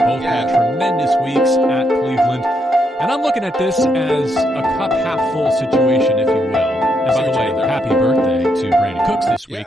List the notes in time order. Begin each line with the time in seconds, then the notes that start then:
Already playing: A4
0.00 F5
0.27 A5
0.54 F5
0.81 A5
1.09 F5
1.35 C4
1.63 C4
1.90 A4
2.17 F5
2.44 A5
2.72 F5
2.99 A5
3.27 F5
3.54 C4
3.82 C4
4.09 A4
4.36 E5
4.64 A5
4.91 E5
5.18 A5
5.46 E5
5.73 C4
6.00 C4
6.27 A4
6.54 E5
6.82 A5
7.09 E5
7.36 A5
7.63 E5
7.90 C4
8.18 C4
8.44 A4
8.72 F5
8.99 A5
9.27 F5